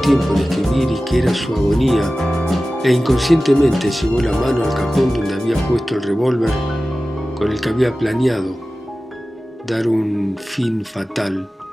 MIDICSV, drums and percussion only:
0, 0, Header, 1, 2, 480
1, 0, Start_track
1, 0, Key_signature, -1, "minor"
1, 0, Tempo, 612245
1, 510, Time_signature, 4, 2, 24, 8
1, 8541, End_track
2, 0, Start_track
2, 0, Title_t, "Drums"
2, 34, Note_on_c, 9, 82, 77
2, 36, Note_on_c, 9, 38, 57
2, 112, Note_off_c, 9, 82, 0
2, 115, Note_off_c, 9, 38, 0
2, 141, Note_on_c, 9, 62, 31
2, 141, Note_on_c, 9, 63, 65
2, 154, Note_on_c, 9, 38, 69
2, 170, Note_on_c, 9, 82, 52
2, 219, Note_off_c, 9, 62, 0
2, 219, Note_off_c, 9, 63, 0
2, 233, Note_off_c, 9, 38, 0
2, 248, Note_off_c, 9, 82, 0
2, 265, Note_on_c, 9, 64, 67
2, 272, Note_on_c, 9, 38, 96
2, 277, Note_on_c, 9, 82, 47
2, 343, Note_off_c, 9, 64, 0
2, 350, Note_off_c, 9, 38, 0
2, 356, Note_off_c, 9, 82, 0
2, 389, Note_on_c, 9, 82, 53
2, 391, Note_on_c, 9, 38, 91
2, 467, Note_off_c, 9, 82, 0
2, 469, Note_off_c, 9, 38, 0
2, 500, Note_on_c, 9, 42, 92
2, 505, Note_on_c, 9, 36, 107
2, 509, Note_on_c, 9, 62, 36
2, 511, Note_on_c, 9, 82, 79
2, 579, Note_off_c, 9, 42, 0
2, 584, Note_off_c, 9, 36, 0
2, 587, Note_off_c, 9, 62, 0
2, 589, Note_off_c, 9, 82, 0
2, 630, Note_on_c, 9, 82, 46
2, 631, Note_on_c, 9, 42, 54
2, 708, Note_off_c, 9, 82, 0
2, 709, Note_off_c, 9, 42, 0
2, 747, Note_on_c, 9, 42, 78
2, 826, Note_off_c, 9, 42, 0
2, 862, Note_on_c, 9, 42, 50
2, 868, Note_on_c, 9, 63, 61
2, 869, Note_on_c, 9, 36, 85
2, 873, Note_on_c, 9, 82, 52
2, 941, Note_off_c, 9, 42, 0
2, 946, Note_off_c, 9, 63, 0
2, 947, Note_off_c, 9, 36, 0
2, 951, Note_off_c, 9, 82, 0
2, 994, Note_on_c, 9, 82, 76
2, 996, Note_on_c, 9, 38, 107
2, 1072, Note_off_c, 9, 82, 0
2, 1074, Note_off_c, 9, 38, 0
2, 1103, Note_on_c, 9, 63, 88
2, 1103, Note_on_c, 9, 64, 88
2, 1110, Note_on_c, 9, 82, 47
2, 1111, Note_on_c, 9, 42, 49
2, 1181, Note_off_c, 9, 63, 0
2, 1181, Note_off_c, 9, 64, 0
2, 1188, Note_off_c, 9, 82, 0
2, 1190, Note_off_c, 9, 42, 0
2, 1218, Note_on_c, 9, 46, 55
2, 1228, Note_on_c, 9, 36, 84
2, 1296, Note_off_c, 9, 46, 0
2, 1306, Note_off_c, 9, 36, 0
2, 1343, Note_on_c, 9, 64, 76
2, 1348, Note_on_c, 9, 42, 53
2, 1349, Note_on_c, 9, 82, 47
2, 1353, Note_on_c, 9, 36, 93
2, 1356, Note_on_c, 9, 38, 33
2, 1422, Note_off_c, 9, 64, 0
2, 1427, Note_off_c, 9, 42, 0
2, 1428, Note_off_c, 9, 82, 0
2, 1431, Note_off_c, 9, 36, 0
2, 1434, Note_off_c, 9, 38, 0
2, 1469, Note_on_c, 9, 82, 73
2, 1470, Note_on_c, 9, 42, 79
2, 1472, Note_on_c, 9, 62, 31
2, 1472, Note_on_c, 9, 63, 67
2, 1548, Note_off_c, 9, 82, 0
2, 1549, Note_off_c, 9, 42, 0
2, 1551, Note_off_c, 9, 62, 0
2, 1551, Note_off_c, 9, 63, 0
2, 1581, Note_on_c, 9, 62, 28
2, 1586, Note_on_c, 9, 42, 56
2, 1589, Note_on_c, 9, 82, 55
2, 1659, Note_off_c, 9, 62, 0
2, 1664, Note_off_c, 9, 42, 0
2, 1668, Note_off_c, 9, 82, 0
2, 1702, Note_on_c, 9, 82, 57
2, 1711, Note_on_c, 9, 63, 69
2, 1719, Note_on_c, 9, 42, 64
2, 1780, Note_off_c, 9, 82, 0
2, 1790, Note_off_c, 9, 63, 0
2, 1797, Note_off_c, 9, 42, 0
2, 1825, Note_on_c, 9, 82, 45
2, 1830, Note_on_c, 9, 42, 57
2, 1832, Note_on_c, 9, 63, 55
2, 1903, Note_off_c, 9, 82, 0
2, 1908, Note_off_c, 9, 42, 0
2, 1911, Note_off_c, 9, 63, 0
2, 1939, Note_on_c, 9, 82, 77
2, 1964, Note_on_c, 9, 38, 113
2, 2018, Note_off_c, 9, 82, 0
2, 2042, Note_off_c, 9, 38, 0
2, 2067, Note_on_c, 9, 82, 44
2, 2070, Note_on_c, 9, 42, 46
2, 2070, Note_on_c, 9, 63, 65
2, 2146, Note_off_c, 9, 82, 0
2, 2148, Note_off_c, 9, 42, 0
2, 2148, Note_off_c, 9, 63, 0
2, 2191, Note_on_c, 9, 82, 42
2, 2195, Note_on_c, 9, 46, 57
2, 2270, Note_off_c, 9, 82, 0
2, 2273, Note_off_c, 9, 46, 0
2, 2302, Note_on_c, 9, 82, 54
2, 2309, Note_on_c, 9, 42, 45
2, 2380, Note_off_c, 9, 82, 0
2, 2387, Note_off_c, 9, 42, 0
2, 2424, Note_on_c, 9, 42, 89
2, 2429, Note_on_c, 9, 36, 111
2, 2429, Note_on_c, 9, 82, 77
2, 2434, Note_on_c, 9, 62, 35
2, 2503, Note_off_c, 9, 42, 0
2, 2507, Note_off_c, 9, 36, 0
2, 2507, Note_off_c, 9, 82, 0
2, 2513, Note_off_c, 9, 62, 0
2, 2547, Note_on_c, 9, 82, 48
2, 2556, Note_on_c, 9, 42, 51
2, 2626, Note_off_c, 9, 82, 0
2, 2635, Note_off_c, 9, 42, 0
2, 2669, Note_on_c, 9, 42, 79
2, 2747, Note_off_c, 9, 42, 0
2, 2786, Note_on_c, 9, 82, 49
2, 2790, Note_on_c, 9, 42, 47
2, 2794, Note_on_c, 9, 63, 66
2, 2865, Note_off_c, 9, 82, 0
2, 2868, Note_off_c, 9, 42, 0
2, 2873, Note_off_c, 9, 63, 0
2, 2909, Note_on_c, 9, 82, 74
2, 2917, Note_on_c, 9, 62, 30
2, 2923, Note_on_c, 9, 38, 95
2, 2987, Note_off_c, 9, 82, 0
2, 2995, Note_off_c, 9, 62, 0
2, 3001, Note_off_c, 9, 38, 0
2, 3031, Note_on_c, 9, 62, 39
2, 3031, Note_on_c, 9, 63, 87
2, 3031, Note_on_c, 9, 64, 93
2, 3031, Note_on_c, 9, 82, 49
2, 3032, Note_on_c, 9, 42, 50
2, 3109, Note_off_c, 9, 82, 0
2, 3110, Note_off_c, 9, 42, 0
2, 3110, Note_off_c, 9, 62, 0
2, 3110, Note_off_c, 9, 63, 0
2, 3110, Note_off_c, 9, 64, 0
2, 3144, Note_on_c, 9, 42, 78
2, 3151, Note_on_c, 9, 36, 86
2, 3223, Note_off_c, 9, 42, 0
2, 3230, Note_off_c, 9, 36, 0
2, 3271, Note_on_c, 9, 64, 65
2, 3272, Note_on_c, 9, 42, 52
2, 3273, Note_on_c, 9, 82, 47
2, 3275, Note_on_c, 9, 36, 94
2, 3349, Note_off_c, 9, 64, 0
2, 3350, Note_off_c, 9, 42, 0
2, 3351, Note_off_c, 9, 82, 0
2, 3354, Note_off_c, 9, 36, 0
2, 3391, Note_on_c, 9, 82, 71
2, 3393, Note_on_c, 9, 36, 83
2, 3393, Note_on_c, 9, 42, 82
2, 3396, Note_on_c, 9, 63, 60
2, 3469, Note_off_c, 9, 82, 0
2, 3472, Note_off_c, 9, 36, 0
2, 3472, Note_off_c, 9, 42, 0
2, 3475, Note_off_c, 9, 63, 0
2, 3506, Note_on_c, 9, 42, 55
2, 3511, Note_on_c, 9, 82, 49
2, 3585, Note_off_c, 9, 42, 0
2, 3590, Note_off_c, 9, 82, 0
2, 3632, Note_on_c, 9, 82, 57
2, 3633, Note_on_c, 9, 63, 64
2, 3640, Note_on_c, 9, 42, 58
2, 3710, Note_off_c, 9, 82, 0
2, 3711, Note_off_c, 9, 63, 0
2, 3718, Note_off_c, 9, 42, 0
2, 3747, Note_on_c, 9, 82, 50
2, 3749, Note_on_c, 9, 42, 53
2, 3751, Note_on_c, 9, 63, 58
2, 3826, Note_off_c, 9, 82, 0
2, 3828, Note_off_c, 9, 42, 0
2, 3830, Note_off_c, 9, 63, 0
2, 3862, Note_on_c, 9, 82, 69
2, 3882, Note_on_c, 9, 38, 110
2, 3940, Note_off_c, 9, 82, 0
2, 3961, Note_off_c, 9, 38, 0
2, 3991, Note_on_c, 9, 36, 69
2, 3993, Note_on_c, 9, 62, 31
2, 3993, Note_on_c, 9, 63, 60
2, 3995, Note_on_c, 9, 42, 47
2, 3995, Note_on_c, 9, 82, 41
2, 4069, Note_off_c, 9, 36, 0
2, 4072, Note_off_c, 9, 62, 0
2, 4072, Note_off_c, 9, 63, 0
2, 4073, Note_off_c, 9, 42, 0
2, 4073, Note_off_c, 9, 82, 0
2, 4114, Note_on_c, 9, 82, 42
2, 4119, Note_on_c, 9, 42, 70
2, 4193, Note_off_c, 9, 82, 0
2, 4197, Note_off_c, 9, 42, 0
2, 4229, Note_on_c, 9, 82, 54
2, 4230, Note_on_c, 9, 42, 47
2, 4308, Note_off_c, 9, 82, 0
2, 4309, Note_off_c, 9, 42, 0
2, 4350, Note_on_c, 9, 82, 78
2, 4351, Note_on_c, 9, 63, 75
2, 4353, Note_on_c, 9, 36, 105
2, 4359, Note_on_c, 9, 38, 89
2, 4428, Note_off_c, 9, 82, 0
2, 4429, Note_off_c, 9, 63, 0
2, 4431, Note_off_c, 9, 36, 0
2, 4438, Note_off_c, 9, 38, 0
2, 5071, Note_on_c, 9, 63, 89
2, 5071, Note_on_c, 9, 82, 79
2, 5075, Note_on_c, 9, 36, 105
2, 5075, Note_on_c, 9, 49, 80
2, 5149, Note_off_c, 9, 63, 0
2, 5149, Note_off_c, 9, 82, 0
2, 5153, Note_off_c, 9, 49, 0
2, 5154, Note_off_c, 9, 36, 0
2, 8541, End_track
0, 0, End_of_file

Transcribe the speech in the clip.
tiempo en escribir y que era su agonía, e inconscientemente llevó la mano al cajón donde había puesto el revólver con el que había planeado dar un fin fatal,